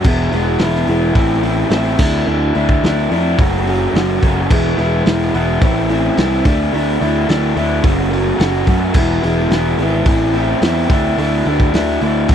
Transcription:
0.04 E1 E2 B2 E3 G#3 B3 E4, kick, crash
0.32 E1 E2 B2 E3 G#3 B3 E4, open hi-hat
0.58 E1 E2 B2 E3 G#3 B3, snare, open hi-hat
0.63 E4
0.75 snare
0.87 E1 E2 B2 E3 G#3 B3 E4, open hi-hat
1.14 A1 A2 E3 A3 C4 E4, kick, open hi-hat
1.42 A2 E3 A3 C4 E4, open hi-hat
1.70 A1 A2 E3 A3 C4 E4, snare, open hi-hat
1.99 D2 D3 A3 D4 E4, kick, crash
2.27 D2 D3 A3 D4 E4
2.55 D2 D3 A3 D4 E4, open hi-hat
2.69 kick
2.83 D2 D3 A3 D4 E4, snare, open hi-hat
3.11 F2 D3 A3 D4 E4, open hi-hat
3.38 F#1 F#2 C#3 F#3 A3 C#4 F#4, kick, open hi-hat
3.66 F#2 C#3 F#3 A3 C#4 F#4, open hi-hat
3.94 F#1 F#2 C#3 F#3 A3 C#4 F#4, snare, open hi-hat
4.22 F#1 F#2 C#3 F#3 A3 C#4 F#4, kick, open hi-hat
4.50 E1 E2 B2 E3 G#3 B3 E4, kick, crash
4.76 E1 E2 B2 E3 G#3 B3 E4, open hi-hat
5.04 E1 E2 B2 E3 G#3 B3 E4, snare, open hi-hat
5.22 snare
5.33 E1 E2 B2 E3 G#3 B3 E4, open hi-hat
5.60 A1 A2 E3 A3 C4 E4, kick, open hi-hat
5.89 A2 E3 A3 C4 E4, open hi-hat
6.17 C2 A2 E3 A3 C4 E4, snare, open hi-hat
6.45 D2 D3 A3 D4 E4, kick, open hi-hat
6.73 D2 D3 A3 D4 E4, open hi-hat
7.00 D2 D3 A3 D4 E4, open hi-hat
7.28 D2 D3 A3 D4 E4, snare, open hi-hat
7.56 D2 D3 A3 D4 E4, open hi-hat
7.82 F#1 F#2 C#3 F#3 A3 C#4 F#4, kick, open hi-hat
8.09 F#2 C#3 F#3 A3 C#4 F#4, open hi-hat
8.37 F#1 F#2 C#3 F#3 A3 C#4 F#4, snare, open hi-hat
8.66 F#2 C#3 F#3 A3 C#4 F#4, kick, open hi-hat
8.94 E1 E2 B2 E3 G#3 B3 E4, kick, crash
9.22 E1 E2 B2 E3 G#3 B3 E4, open hi-hat
9.50 E1 E2 B2 E3 G#3 B3 E4, snare, open hi-hat
9.78 G#1 E2 B2 E3 G#3 B3, open hi-hat
9.82 E4
10.05 A1 A2 E3 A3 C4 E4, kick, open hi-hat
10.34 A2 E3 A3 C4 E4, open hi-hat
10.62 E2 A2 E3 A3 C4 E4, snare, open hi-hat
10.89 D2 D3 A3 D4 E4, kick, open hi-hat
11.18 D2 D3 A3 D4 E4, open hi-hat
11.45 D2 D3 A3, open hi-hat
11.49 D4 E4
11.60 kick
11.73 D2 D3 A3 D4 E4, snare, open hi-hat
11.88 snare
12.01 D2 D3 A3 D4 E4, open hi-hat
12.28 F#1 F#2 C#3 F#3 A3 C#4 F#4, kick, open hi-hat

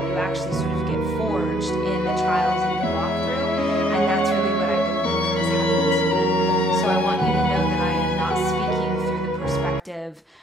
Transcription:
Already playing: C#2 C#3 E3 E4 A#4 C#5 E5
0.16 A#4
0.51 D#2 F#3 F#4 B4
0.89 D#3 A#4
1.27 D#4 G#4
1.68 F#4 B4
2.07 D#5 F#5
2.45 B4
2.82 E2 G#3 E4 C#5 E5
3.21 E3
3.57 C#4 D#5
3.93 G#4 C#5 F#5
4.32 C#5 E5
4.69 G#4
5.04 E2 F#3 A#4 C#5 C#6
5.39 E3 B5
5.77 C#4
6.11 F#3 F#4 C#5 A#5
6.49 C#5
6.83 F#4 G#5
7.20 D#2 F#3 B4 F#5
7.55 D#3 G#5
7.94 D#4
8.30 F#3 F#4 B4 F#5
8.68 A#4 D#5
9.06 B4
9.43 C#2 E3 G#4 A#4 C#5

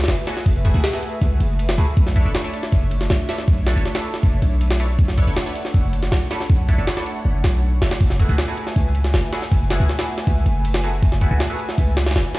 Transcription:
Already playing: A3 B3 E4 F#4 G#4 B4 E5
0.04 snare, ride
0.08 F#1, snare, ride
0.27 A3 B3 E4 F#4 G#4, snare, ride
0.37 snare
0.46 F#1, kick, ride
0.65 A3 B3 E4 F#4 G#4, kick, ride
0.74 C#2 A3 B3 E4 F#4 G#4
0.84 snare, ride
0.93 A3 B3 E4 F#4 G#4, snare
1.03 ride
1.21 C#2, kick, ride
1.40 F#1, ride
1.59 ride
1.69 snare
1.78 C#2 A3 B3 E4 F#4 G#4, ride
1.97 B1 D4 C#5, kick, ride
2.07 snare
2.16 D4 E4 A4 B4 C#5, kick, ride
2.25 F#1 D4 E4 A4 B4 C#5
2.35 snare, ride
2.44 D4 E4 A4 B4 C#5
2.54 ride
2.63 snare
2.72 F#1, kick, ride
2.91 ride
3.01 snare
3.10 B1, snare, ride
3.29 D4 E4 A4 B4 C#5, snare, ride
3.38 snare
3.48 B1, kick, ride
3.66 D4 E4 A4 B4 C#5, snare, ride
3.76 F#1 D4 E4 A4 B4 C#5
3.85 snare, ride
3.95 D4 E4 A4 B4 C#5, snare, ride
4.14 snare, ride
4.23 F#1, kick, ride
4.42 B1, ride
4.61 ride
4.70 snare
4.80 D4 E4 A4 B4 C#5, ride
4.99 B1 F#5, kick, ride
5.08 snare
5.17 D4 E4 A4 B4 C#5, kick, ride
5.27 F#1 D4 E4 A4 B4 C#5
5.36 snare, ride
5.46 D4 E4 A4 B4 C#5
5.55 ride
5.65 snare
5.74 F#1, kick, ride
5.93 ride
6.03 snare
6.12 B1, snare, ride
6.31 D4 E4 A4 B4 C#5, snare, ride
6.40 snare
6.50 B1, kick, ride
6.68 D4 E4 A4 B4 C#5, kick, ride
6.78 F#1 D4 E4 A4 B4 C#5
6.87 snare, ride
6.97 D4 E4 A4 B4 C#5, snare
7.06 ride
7.25 F#1
7.44 B1, snare, ride
7.82 F#1 D4 E4 A4 B4 C#5, snare, ride
7.91 snare, ride
8.00 F#1 A3 B4 E5 G#5, kick, ride
8.10 snare
8.19 A3 B3 E4 F#4 G#4, kick, ride
8.29 C#2 A3 B3 E4 F#4 G#4
8.38 snare, ride
8.48 A3 B3 E4 F#4 G#4
8.57 ride
8.67 snare
8.76 C#2, kick, ride
8.95 ride
9.04 snare
9.14 F#1, snare, ride
9.33 A3 B3 E4 F#4 G#4, snare, ride
9.42 snare
9.51 F#1, kick, ride
9.70 A3 B3 E4 F#4 G#4, snare, ride
9.80 C#2 A3 B3 E4 F#4 G#4
9.89 snare, ride
9.99 A3 B3 E4 F#4 G#4, snare, ride
10.18 snare, ride
10.27 C#2, kick, ride
10.46 F#1, ride
10.65 ride
10.74 snare
10.84 A3 B3 E4 F#4 G#4, ride
11.02 F#1, kick, ride
11.12 snare
11.21 A3 B3 E4 F#4 G#4, kick, ride
11.31 C#2 A3 B3 E4 F#4 G#4
11.40 snare, ride
11.50 A3 B3 E4 F#4 G#4
11.59 ride
11.69 snare
11.78 C#2, kick, ride
11.97 snare, ride
12.06 snare, ride
12.11 snare, ride
12.16 F#1, snare, ride
12.35 A3 B3 E4 F#4 G#4, snare, ride

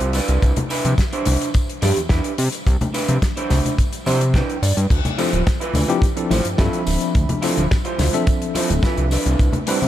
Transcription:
Already playing: E5
0.00 C2, closed hi-hat
0.13 D4 E4 B4 D5, open hi-hat, tambourine
0.28 C2, closed hi-hat, tambourine
0.42 C2, kick, closed hi-hat, tambourine
0.56 closed hi-hat, low conga
0.70 D4 E4 B4, open hi-hat, tambourine
0.85 C3, closed hi-hat, tambourine, high conga
0.98 kick, snare, closed hi-hat, tambourine
1.13 D4 E4 C5, closed hi-hat
1.25 C2, open hi-hat, tambourine, low conga
1.41 closed hi-hat, tambourine
1.54 kick, closed hi-hat, tambourine
1.69 closed hi-hat
1.82 G2 D4 E4 G4, open hi-hat, tambourine, high conga
1.97 E2, closed hi-hat, tambourine
2.09 E2 D4 E4 B4, kick, snare, closed hi-hat, tambourine
2.24 closed hi-hat
2.38 C3, open hi-hat, tambourine
2.52 muted clean electric guitar stroke, closed hi-hat, tambourine
2.67 C2, kick, closed hi-hat, tambourine
2.81 closed hi-hat, tambourine, low conga
2.94 D4 E4 B4, open hi-hat, tambourine
3.08 C3, closed hi-hat, tambourine, high conga
3.22 kick, snare, closed hi-hat, tambourine
3.36 D4 E4 C5, closed hi-hat
3.50 C2, snare, open hi-hat, tambourine, low conga
3.65 closed hi-hat, tambourine, low conga
3.78 kick, closed hi-hat, tambourine
3.93 closed hi-hat, tambourine
4.06 C3 D4 E4 C5, open hi-hat, tambourine, high conga
4.21 closed hi-hat, tambourine
4.34 D4 E4 B4 G5, kick, snare, closed hi-hat, tambourine
4.50 closed hi-hat
4.62 G2 D5, open hi-hat, tambourine
4.77 G2, muted clean electric guitar stroke, closed hi-hat, tambourine
4.90 D2, kick, closed hi-hat, crash, tambourine
5.05 closed hi-hat, low conga
5.18 F3 C4 D4 E4 F4 A4 C5, open hi-hat, tambourine
5.33 D1, closed hi-hat, tambourine, high conga
5.47 kick, snare, closed hi-hat, tambourine
5.60 E4 F4 B4, closed hi-hat
5.74 D2, open hi-hat, tambourine, low conga
5.88 F3 C4 D4 E4 G4, closed hi-hat, tambourine
6.02 kick, closed hi-hat, tambourine
6.16 F3 C4 D4 E4 A4, closed hi-hat
6.30 A1 E4 F4 C5, open hi-hat, tambourine, high conga
6.45 G2, closed hi-hat, tambourine
6.58 G2 F3 C4 D4 E4 F4 A4 E5 B5, kick, snare, closed hi-hat, tambourine
6.73 closed hi-hat
6.87 D1, open hi-hat, tambourine
7.00 muted clean electric guitar stroke, closed hi-hat, tambourine
7.15 D2, kick, closed hi-hat, tambourine
7.29 closed hi-hat, low conga
7.42 F3 C4 D4 E4 F4 A4 C5, open hi-hat, tambourine
7.57 D1, closed hi-hat, tambourine, high conga
7.71 kick, snare, closed hi-hat, tambourine
7.85 E4 F4 C5, closed hi-hat
7.99 D2, snare, open hi-hat, tambourine, low conga
8.13 F3 C4 D4 A4 E5, closed hi-hat, tambourine
8.27 kick, closed hi-hat, tambourine
8.42 closed hi-hat
8.55 E4 F4 C5, open hi-hat, tambourine, high conga
8.70 D1, closed hi-hat, tambourine
8.83 E4 F4 B4, kick, snare, closed hi-hat, tambourine
8.97 C2, closed hi-hat
9.11 D4 E4 B4, open hi-hat, tambourine
9.25 C2, closed hi-hat, tambourine
9.39 C2, kick, closed hi-hat, tambourine
9.53 closed hi-hat, low conga
9.67 G3 C4 D4 E4 B4 C5, open hi-hat, tambourine
9.82 C3, closed hi-hat, tambourine, high conga

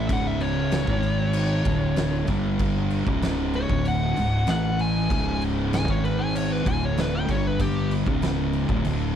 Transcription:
Already playing: E5
0.09 C#1 C#2 G#2 C#3 F#5, kick, crash
0.27 E5
0.40 C#5, crash
0.71 snare, crash
0.87 G#1 G#2 D#3 G#3, kick
1.03 crash
1.33 crash
1.65 D1 D2 A2 D3, kick, crash
1.96 snare, crash
2.27 G1 G2 D3 G3, kick, crash
2.59 kick, crash
2.90 crash
3.07 C#1 C#2 G#2 C#3, kick
3.22 snare, crash
3.53 C#5, crash
3.69 D1 D2 A2 D3, kick
3.85 F#5, crash
4.16 C#1 C#2 G#2, crash
4.47 A1 A2 E3 A3 F#5, snare, crash
4.79 G#5, crash
5.10 C#1 C#2 G#2 C#3, kick, crash
5.41 crash
5.73 G#5, snare, crash
5.88 G#1 G#2 D#3 G#3 C#5, kick
6.05 B4, crash
6.19 G#5
6.35 C#5, crash
6.52 B4
6.66 D1 D2 A2 D3 G#5, kick, crash
6.85 C#5
6.98 B4, snare, crash
7.15 G5
7.29 G1 G2 D3 G3 C#5, kick, crash
7.47 B4
7.59 G4, kick, crash
7.91 crash
8.06 C#1 C#2 G#2 C#3, kick
8.22 snare, crash
8.53 crash
8.69 D1 D2 A2, kick
8.85 D1 D2 A2 D3, crash

